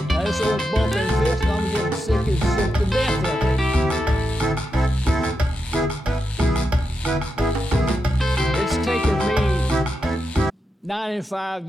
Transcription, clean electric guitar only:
0, 0, Header, 1, 2, 480
1, 0, Start_track
1, 0, Key_signature, 0, "minor"
1, 0, Tempo, 330943
1, 148, Time_signature, 4, 2, 24, 8
1, 15236, End_track
2, 0, Start_track
2, 0, Title_t, "Clean electric guitar"
2, 0, Program_c, 0, 27
2, 142, Note_on_c, 0, 74, 117
2, 215, Note_off_c, 0, 74, 0
2, 377, Note_on_c, 0, 72, 102
2, 836, Note_off_c, 0, 72, 0
2, 854, Note_on_c, 0, 72, 86
2, 1326, Note_on_c, 0, 69, 85
2, 1356, Note_off_c, 0, 72, 0
2, 2007, Note_off_c, 0, 69, 0
2, 2039, Note_on_c, 0, 69, 78
2, 3437, Note_off_c, 0, 69, 0
2, 4232, Note_on_c, 0, 72, 109
2, 4449, Note_off_c, 0, 72, 0
2, 4466, Note_on_c, 0, 72, 106
2, 4539, Note_off_c, 0, 72, 0
2, 4710, Note_on_c, 0, 69, 92
2, 5157, Note_off_c, 0, 69, 0
2, 5200, Note_on_c, 0, 67, 96
2, 5642, Note_off_c, 0, 67, 0
2, 5687, Note_on_c, 0, 69, 74
2, 6349, Note_off_c, 0, 69, 0
2, 11906, Note_on_c, 0, 72, 107
2, 12128, Note_off_c, 0, 72, 0
2, 12145, Note_on_c, 0, 72, 99
2, 12371, Note_off_c, 0, 72, 0
2, 12382, Note_on_c, 0, 69, 81
2, 12832, Note_off_c, 0, 69, 0
2, 12863, Note_on_c, 0, 67, 95
2, 13313, Note_off_c, 0, 67, 0
2, 13349, Note_on_c, 0, 72, 83
2, 14019, Note_off_c, 0, 72, 0
2, 15236, End_track
0, 0, End_of_file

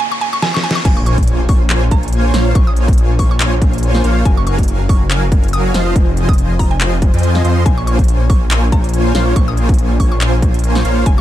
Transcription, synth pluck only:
0, 0, Header, 1, 2, 480
1, 0, Start_track
1, 0, Key_signature, -5, "minor"
1, 0, Tempo, 425532
1, 959, Time_signature, 4, 2, 24, 8
1, 12641, End_track
2, 0, Start_track
2, 0, Title_t, "Synth pluck"
2, 0, Program_c, 0, 84
2, 131, Note_on_c, 0, 85, 90
2, 200, Note_off_c, 0, 85, 0
2, 240, Note_on_c, 0, 80, 94
2, 345, Note_off_c, 0, 80, 0
2, 372, Note_on_c, 0, 85, 99
2, 440, Note_off_c, 0, 85, 0
2, 478, Note_on_c, 0, 80, 103
2, 584, Note_off_c, 0, 80, 0
2, 612, Note_on_c, 0, 85, 92
2, 680, Note_off_c, 0, 85, 0
2, 718, Note_on_c, 0, 80, 97
2, 824, Note_off_c, 0, 80, 0
2, 851, Note_on_c, 0, 85, 97
2, 920, Note_off_c, 0, 85, 0
2, 960, Note_on_c, 0, 80, 96
2, 1065, Note_off_c, 0, 80, 0
2, 1092, Note_on_c, 0, 85, 87
2, 1160, Note_off_c, 0, 85, 0
2, 1200, Note_on_c, 0, 85, 76
2, 1284, Note_off_c, 0, 85, 0
2, 1680, Note_on_c, 0, 85, 83
2, 1810, Note_off_c, 0, 85, 0
2, 2160, Note_on_c, 0, 82, 94
2, 2639, Note_off_c, 0, 82, 0
2, 2881, Note_on_c, 0, 85, 94
2, 2986, Note_off_c, 0, 85, 0
2, 3014, Note_on_c, 0, 87, 89
2, 3492, Note_off_c, 0, 87, 0
2, 3599, Note_on_c, 0, 85, 83
2, 3684, Note_off_c, 0, 85, 0
2, 3733, Note_on_c, 0, 85, 77
2, 3801, Note_off_c, 0, 85, 0
2, 4799, Note_on_c, 0, 80, 96
2, 4905, Note_off_c, 0, 80, 0
2, 4934, Note_on_c, 0, 85, 91
2, 5001, Note_off_c, 0, 85, 0
2, 5041, Note_on_c, 0, 85, 77
2, 5124, Note_off_c, 0, 85, 0
2, 5520, Note_on_c, 0, 85, 87
2, 5650, Note_off_c, 0, 85, 0
2, 6240, Note_on_c, 0, 87, 95
2, 6369, Note_off_c, 0, 87, 0
2, 7091, Note_on_c, 0, 87, 87
2, 7417, Note_off_c, 0, 87, 0
2, 7437, Note_on_c, 0, 82, 87
2, 7543, Note_off_c, 0, 82, 0
2, 7568, Note_on_c, 0, 80, 84
2, 8236, Note_off_c, 0, 80, 0
2, 8637, Note_on_c, 0, 80, 94
2, 8744, Note_off_c, 0, 80, 0
2, 8771, Note_on_c, 0, 85, 87
2, 8840, Note_off_c, 0, 85, 0
2, 8879, Note_on_c, 0, 85, 76
2, 8963, Note_off_c, 0, 85, 0
2, 9358, Note_on_c, 0, 85, 86
2, 9489, Note_off_c, 0, 85, 0
2, 9840, Note_on_c, 0, 82, 92
2, 10319, Note_off_c, 0, 82, 0
2, 10559, Note_on_c, 0, 85, 99
2, 10665, Note_off_c, 0, 85, 0
2, 10693, Note_on_c, 0, 87, 95
2, 11172, Note_off_c, 0, 87, 0
2, 11279, Note_on_c, 0, 85, 82
2, 11364, Note_off_c, 0, 85, 0
2, 11411, Note_on_c, 0, 85, 74
2, 11480, Note_off_c, 0, 85, 0
2, 12478, Note_on_c, 0, 80, 97
2, 12584, Note_off_c, 0, 80, 0
2, 12641, End_track
0, 0, End_of_file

